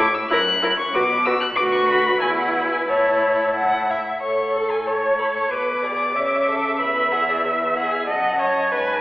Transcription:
0.00 0.23 A2 medium
0.00 0.16 D6 loud
0.14 0.30 E6 medium
0.30 0.87 F#2 medium
0.30 0.39 E4 medium
0.30 0.40 A#4 medium
0.30 0.78 F#6 loud
0.62 0.70 E4 medium
0.62 0.71 A#4 medium
0.79 0.95 C#6 medium
0.94 1.50 B2 medium
0.94 1.03 F#4 medium
0.94 1.02 B4 medium
0.94 1.27 D6 loud
1.25 1.34 F#4 medium
1.25 1.33 B4 medium
1.25 1.40 E6 loud
1.41 1.48 F#6 medium
1.55 2.19 D2 medium
1.55 2.19 F#4 medium
1.55 2.19 B4 medium
1.55 1.62 D6 loud
1.73 1.88 C#6 medium
1.88 2.20 B5 loud
2.21 2.88 E2 medium
2.21 2.87 E4 medium
2.21 2.90 B4 medium
2.21 2.28 G#5 medium
2.38 2.71 F#5 medium
2.72 2.79 G#5 medium
2.87 3.99 A2 medium
2.87 3.99 E4 medium
2.87 3.49 C#5 medium
2.87 3.86 A5 medium
3.57 3.92 F#5 medium
3.90 4.22 E5 medium
4.22 5.47 A2 medium
4.22 4.88 A4 soft
4.22 4.58 C#5 soft
4.22 4.72 C#6 medium
4.56 4.89 A4 soft
4.70 4.88 G#5 medium
4.87 5.53 C#5 medium
4.87 5.20 C#5 soft
4.87 5.18 A5 medium
5.18 5.49 A4 soft
5.18 5.25 B5 medium
5.35 5.53 C#6 medium
5.49 6.16 B2 soft
5.49 5.84 B4 soft
5.49 5.83 B4 medium
5.49 6.80 D6 medium
5.82 6.15 G#4 soft
5.82 6.17 D5 medium
6.15 6.82 C#3 medium
6.15 6.49 C#5 soft
6.15 8.07 E5 medium
6.48 6.79 A4 soft
6.80 8.09 E2 medium
6.80 7.14 B4 soft
6.80 7.13 B5 medium
7.12 7.47 G#4 soft
7.12 7.30 F#5 medium
7.29 7.46 D5 medium
7.44 7.77 B4 soft
7.44 7.75 E5 medium
7.76 8.07 G#4 medium
7.76 7.93 F#5 medium
7.92 8.08 G#5 medium
8.07 8.74 F#2 medium
8.07 8.39 D#5 medium
8.07 8.41 F#5 soft
8.07 9.01 A5 medium
8.40 8.73 C#5 medium
8.40 8.72 D#5 soft
8.72 9.01 G#2 medium
8.72 9.01 B4 medium
8.72 9.01 G#5 soft

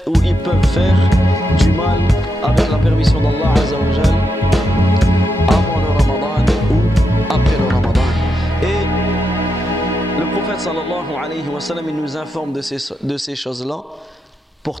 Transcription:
0.14 0.33 F#1 loud
0.14 2.07 F#3 medium
0.14 2.07 A3 medium
0.14 2.07 C#4 medium
0.14 2.07 E4 medium
0.14 2.80 G#4 medium
0.14 kick medium
0.14 closed hi-hat medium
0.14 muted conga soft
0.40 muted conga soft
0.52 0.61 F#1 medium
0.52 high conga medium
0.63 kick loud
0.63 closed hi-hat medium
0.63 muted conga soft
0.76 0.85 F#1 medium
0.76 high conga medium
0.88 1.07 F#2 medium
0.88 muted conga soft
0.88 low conga medium
1.11 1.31 F#2 medium
1.11 kick loud
1.11 closed hi-hat medium
1.11 muted conga soft
1.11 low conga medium
1.36 muted conga soft
1.49 1.59 E2 medium
1.49 high conga medium
1.60 1.71 F#2 medium
1.60 kick loud
1.60 closed hi-hat medium
1.60 muted conga soft
1.60 high conga medium
1.86 1.95 F#1 medium
1.99 2.10 F#1 medium
2.09 2.20 G#1 medium
2.09 2.81 E3 medium
2.09 2.82 G#3 medium
2.09 2.81 B3 medium
2.09 2.81 D#4 medium
2.09 kick medium
2.09 closed hi-hat medium
2.47 2.56 B1 medium
2.47 high conga medium
2.57 kick loud
2.57 snare loud
2.57 closed hi-hat medium
2.71 2.80 G#1 medium
2.71 high conga medium
2.82 3.11 A1 medium
2.82 4.03 F#3 medium
2.82 5.96 A3 medium
2.82 5.96 C#4 medium
2.82 5.96 E4 medium
2.82 4.03 A4 medium
2.82 muted conga soft
2.82 low conga medium
3.06 kick loud
3.06 closed hi-hat medium
3.06 muted conga soft
3.06 low conga medium
3.20 3.29 A1 medium
3.31 muted conga soft
3.44 3.53 B1 medium
3.44 high conga medium
3.56 kick loud
3.56 snare medium
3.56 closed hi-hat medium
3.56 muted conga soft
3.56 high conga medium
3.81 3.99 E1 medium
4.04 4.23 F#1 loud
4.04 5.98 F#3 medium
4.04 6.70 G#4 medium
4.04 kick loud
4.04 closed hi-hat medium
4.04 muted conga soft
4.42 4.51 F#1 medium
4.42 high conga medium
4.52 kick loud
4.52 snare loud
4.52 closed hi-hat medium
4.65 4.75 F#1 medium
4.65 high conga medium
4.77 4.96 F#2 medium
4.77 low conga medium
5.01 5.21 F#2 loud
5.01 kick loud
5.01 closed hi-hat medium
5.01 muted conga soft
5.01 low conga medium
5.38 5.48 E2 medium
5.38 high conga medium
5.50 5.61 F#2 loud
5.50 kick loud
5.50 snare loud
5.50 closed hi-hat medium
5.50 muted conga soft
5.50 high conga medium
5.75 5.85 F#1 medium
5.75 muted conga soft
5.88 6.00 F#1 medium
5.99 6.09 G#1 medium
5.99 6.72 E3 medium
5.99 6.72 G#3 medium
5.99 6.72 B3 medium
5.99 6.72 D#4 medium
5.99 kick medium
5.99 closed hi-hat medium
6.24 muted conga soft
6.37 6.46 B1 medium
6.37 high conga soft
6.47 kick loud
6.47 snare loud
6.47 closed hi-hat medium
6.61 6.70 G#1 medium
6.61 high conga medium
6.73 7.01 A1 medium
6.73 7.94 F#3 medium
6.73 7.94 A3 medium
6.73 7.94 C#4 medium
6.73 7.94 E4 medium
6.73 7.94 A4 medium
6.73 muted conga soft
6.73 low conga medium
6.96 kick loud
6.96 closed hi-hat medium
6.96 low conga medium
7.10 7.19 A1 medium
7.21 muted conga soft
7.34 7.44 B1 medium
7.34 high conga medium
7.46 kick loud
7.46 snare soft
7.46 muted conga soft
7.46 high conga medium
7.59 high tom medium
7.59 low conga medium
7.70 7.90 F#1 medium
7.70 mid tom medium
7.84 floor tom medium
7.95 12.40 E1 medium
7.95 12.41 F#3 medium
7.95 12.41 B3 medium
7.95 12.41 D#4 medium
7.95 12.41 E4 medium
7.95 12.41 G#4 medium
7.95 kick medium
7.95 crash medium
7.95 high conga medium

